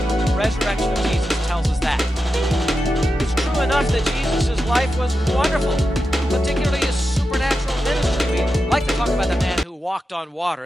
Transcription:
Already playing: sub bass A1, analog synth pad G3 C#4 B4 F#5
0.01 closed hi-hat
0.09 grand piano A3 E4 G4 B4 C#5 F#5, closed hi-hat
0.18 snare
0.26 sub bass A1, grand piano A3 E4 G4 B4 C#5 F#5, kick, closed hi-hat
0.44 kick, snare, closed hi-hat
0.53 sub bass E1, closed hi-hat
0.61 snare, closed hi-hat
0.70 snare, closed hi-hat
0.77 sub bass E1, grand piano A3 E4 G4 B4 C#5 F#5, closed hi-hat, open hi-hat
0.96 sub bass A1, snare, closed hi-hat
1.05 snare, closed hi-hat
1.13 sub bass A1, kick, snare, closed hi-hat
1.22 snare
1.30 snare, closed hi-hat
1.39 snare, closed hi-hat
1.48 closed hi-hat
1.57 closed hi-hat
1.65 sub bass E1, analog synth pad E3 D4 G4 F#5, kick, closed hi-hat
1.82 snare, closed hi-hat
1.91 sub bass B1, snare, closed hi-hat
1.99 snare, closed hi-hat
2.08 closed hi-hat
2.16 sub bass B1, snare, closed hi-hat
2.25 snare, closed hi-hat
2.33 synth pluck B4, snare, closed hi-hat
2.42 snare, closed hi-hat
2.50 grand piano E3 E4 G4 D5 F#5, kick, snare, closed hi-hat
2.60 snare, closed hi-hat
2.68 sub bass E1, snare, closed hi-hat
2.77 synth pluck A4, closed hi-hat
2.85 grand piano E3 E4 G4 D5 F#5, closed hi-hat
2.95 snare
3.02 sub bass E1, grand piano E3 G4 D5 F#5, synth pluck G4, kick, closed hi-hat
3.20 kick, snare, closed hi-hat
3.29 sub bass B1, closed hi-hat
3.37 snare, closed hi-hat
3.46 snare, closed hi-hat
3.53 sub bass B1, grand piano E3 E4 G4 D5 F#5, closed hi-hat, open hi-hat
3.72 sub bass E1, synth pluck A4, closed hi-hat
3.81 snare, closed hi-hat
3.89 sub bass E1, kick, snare, closed hi-hat
3.98 snare
4.06 snare, closed hi-hat
4.15 snare, closed hi-hat
4.23 grand piano E3 E4 G4 D5 E5, snare, closed hi-hat
4.31 grand piano E3 E4 G4 F#5, snare, closed hi-hat
4.41 sub bass F#1, analog synth pad C#4 A4, kick, closed hi-hat
4.58 snare, closed hi-hat
4.67 sub bass C#2, snare, closed hi-hat
4.75 snare, closed hi-hat
4.84 closed hi-hat
4.93 sub bass C#2, closed hi-hat
5.10 closed hi-hat, open hi-hat
5.26 grand piano F#3 F#4 A4 C#5 E5, kick, snare, closed hi-hat
5.44 sub bass F#1, snare, closed hi-hat
5.53 closed hi-hat
5.61 grand piano F#3 F#4 A4 C#5 E5, closed hi-hat
5.70 snare
5.78 sub bass F#1, grand piano F#3 F#4 A4 C#5 E5, kick, closed hi-hat
5.96 kick, snare, closed hi-hat
6.04 sub bass C#2, closed hi-hat
6.13 snare, closed hi-hat
6.22 snare, closed hi-hat
6.29 sub bass C#2, grand piano F#3 F#4 A4 C#5 E5, closed hi-hat, open hi-hat
6.47 sub bass F#1, closed hi-hat
6.56 snare, closed hi-hat
6.64 sub bass B1, kick, snare, closed hi-hat
6.73 snare, closed hi-hat
6.82 sub bass B1, snare, closed hi-hat
6.91 snare, closed hi-hat
6.99 analog synth pad E3 D4, closed hi-hat
7.09 closed hi-hat
7.16 sub bass B1, kick, closed hi-hat
7.33 snare, closed hi-hat
7.42 sub bass F#1, snare, closed hi-hat
7.51 snare, closed hi-hat
7.60 closed hi-hat
7.68 sub bass F#1, snare, closed hi-hat
7.77 snare, closed hi-hat
7.85 synth pluck B4, snare, closed hi-hat
7.94 snare, closed hi-hat
8.02 grand piano B3 F#4 A4 C#5 D5 E5, kick, snare, closed hi-hat
8.12 snare, closed hi-hat
8.20 sub bass B1, snare, closed hi-hat
8.29 synth pluck A4, closed hi-hat
8.37 grand piano B3 F#4 A4 C#5 D5 E5, closed hi-hat
8.46 snare
8.54 sub bass B1, grand piano B3 F#4 A4, synth pluck A4, kick, closed hi-hat
8.72 kick, snare, closed hi-hat
8.80 sub bass F#1, synth pluck D5, closed hi-hat
8.88 snare, closed hi-hat
8.98 snare, closed hi-hat
9.05 sub bass F#1, grand piano B3 F#4 A4 C#5 D5 E5, closed hi-hat, open hi-hat
9.23 sub bass B1, closed hi-hat
9.32 snare, closed hi-hat
9.40 sub bass B1, kick, snare, closed hi-hat
9.49 snare
9.58 snare, closed hi-hat

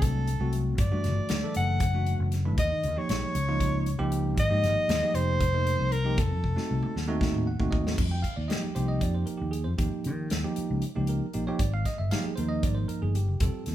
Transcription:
Already playing: fingered electric bass C2, tine electric piano F#3 A3 C4 D4
0.02 soprano saxophone A4, kick, closed hi-hat
0.28 closed hi-hat
0.40 fingered electric bass C2, tine electric piano F#3 A3 C4 F#4
0.53 closed hi-hat
0.78 fingered electric bass G1, soprano saxophone D5, kick, closed hi-hat
0.92 fingered electric bass G2, tine electric piano E3 A3 D4 F#4
1.04 fingered electric bass G1, snare, closed hi-hat
1.29 fingered electric bass D2, snare, closed hi-hat
1.44 tine electric piano E3 A3 D4 A4
1.54 fingered electric bass F#1, soprano saxophone F#5, closed hi-hat
1.80 kick, closed hi-hat
1.94 tine electric piano E3 A3 D4 F#4
2.06 closed hi-hat
2.19 fingered electric bass F#1
2.32 snare, closed hi-hat
2.45 tine electric piano E3 A3 D4 E4
2.58 fingered electric bass D#2, soprano saxophone D#5, kick, closed hi-hat
2.71 fingered electric bass D#3
2.83 fingered electric bass D#2, closed hi-hat
2.96 tine electric piano F3 A#3 D#4 G4, soprano saxophone C#5
3.09 fingered electric bass A#1, soprano saxophone C#5, snare, closed hi-hat
3.35 fingered electric bass C#2, closed hi-hat
3.48 tine electric piano F3 A#3 D#4 F4
3.60 kick, closed hi-hat
3.86 closed hi-hat
3.98 fingered electric bass C#2, tine electric piano F3 A#3 D#4 G4
4.12 closed hi-hat
4.38 fingered electric bass G#1, soprano saxophone D#5, kick, closed hi-hat
4.50 fingered electric bass G#2, tine electric piano F3 A#3 D#4 G4
4.63 fingered electric bass G#1, snare, closed hi-hat
4.89 fingered electric bass D#2, snare, closed hi-hat
5.03 tine electric piano F3 A#3 D#4 G4
5.14 fingered electric bass F1, soprano saxophone C5, closed hi-hat
5.41 kick, closed hi-hat
5.54 tine electric piano F3 A#3 D#4 A#4
5.67 closed hi-hat
5.79 fingered electric bass C2
5.92 soprano saxophone A#4, closed hi-hat
6.05 tine electric piano F3 A#3 D#4 G4
6.18 fingered electric bass F1, soprano saxophone A4, kick, closed hi-hat
6.31 fingered electric bass F2
6.43 fingered electric bass F1, kick
6.56 tine electric piano A3 C4 D#4 F#4, snare
6.71 fingered electric bass C2
6.83 mid tom
6.96 fingered electric bass D#2, snare
7.08 tine electric piano A3 C4 D#4 F#4
7.21 kick, snare
7.34 mid tom
7.47 tine electric piano F#5
7.59 fingered electric bass D#2, tine electric piano A3 C4 D#4 F#4, kick
7.71 tine electric piano D#5, kick
7.87 snare
7.98 fingered electric bass F2, kick, crash
8.11 tine electric piano G5
8.23 tine electric piano F5, kick, closed hi-hat
8.36 fingered electric bass D#2, tine electric piano D5
8.48 tine electric piano F3 A#3 D#4 G4 D#5, snare, closed hi-hat
8.62 tine electric piano G4, muted fingered electric bass stroke
8.75 fingered electric bass C2, tine electric piano F3 A#3 D#4 G4 C5, closed hi-hat
8.88 tine electric piano D#5
9.01 fingered electric bass F2, tine electric piano D5, kick, closed hi-hat
9.15 tine electric piano C5
9.26 tine electric piano A#4, muted fingered electric bass stroke, closed hi-hat
9.37 tine electric piano G4
9.42 fingered electric bass D#2
9.51 tine electric piano G#4, closed hi-hat
9.64 fingered electric bass F2, tine electric piano C5
9.78 fingered electric bass D#2, tine electric piano F3 A#3 D#4 G4, kick, closed hi-hat
9.93 muted fingered electric bass stroke
10.04 fingered electric bass D#3, closed hi-hat
10.30 fingered electric bass D#2, snare, closed hi-hat
10.44 tine electric piano F3 A#3 D#4 G4
10.56 muted fingered electric bass stroke, closed hi-hat
10.70 fingered electric bass C#2
10.82 closed hi-hat
10.96 fingered electric bass C#2, tine electric piano F3 A#3 D#4 G4
11.07 tine electric piano A#4, closed hi-hat
11.33 fingered electric bass A#1, tine electric piano F3 A#3 D#4 G4, closed hi-hat
11.47 tine electric piano F3 A#3 D#4 G4 C#5
11.59 fingered electric bass G#1, tine electric piano D5, kick, closed hi-hat
11.74 tine electric piano F5
11.85 tine electric piano D#5, kick, snare, closed hi-hat
11.98 fingered electric bass G1, tine electric piano E5
12.11 tine electric piano F3 A#3 D#4 G4 F5, snare, closed hi-hat
12.24 tine electric piano G#4, muted fingered electric bass stroke
12.36 fingered electric bass D#2, tine electric piano F3 A#3 D#4 A#4 C5, closed hi-hat
12.48 tine electric piano D#5
12.63 fingered electric bass G#1, tine electric piano D5, kick, closed hi-hat
12.75 tine electric piano C5
12.88 tine electric piano A#4, muted fingered electric bass stroke, closed hi-hat
13.02 fingered electric bass G1, tine electric piano G#4
13.15 tine electric piano G4, closed hi-hat
13.28 fingered electric bass F#1
13.40 fingered electric bass F1, tine electric piano G3 C4 F4 A4, kick, closed hi-hat
13.54 muted fingered electric bass stroke
13.66 fingered electric bass F2, snare, closed hi-hat

